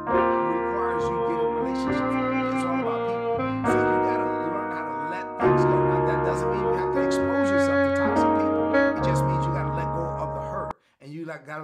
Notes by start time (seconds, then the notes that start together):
Already playing: C4 D#4 F4 G4
0.07 D#2 A#3 C4
0.14 A#3 F4 G4
1.00 D2
1.62 C4
1.87 A#1 D4 G4
2.83 A#3
3.34 A1 C4
3.63 G#1 A#3 B3
3.68 D#4 F#4
5.40 C#2 B2 A#3 D#4
5.45 F4
5.49 A#3
6.95 C#4
7.20 F#2
8.05 G#3 A#3
8.12 C#4 D#4
8.17 A#3
8.73 C#4
8.97 C#2 A#3 C4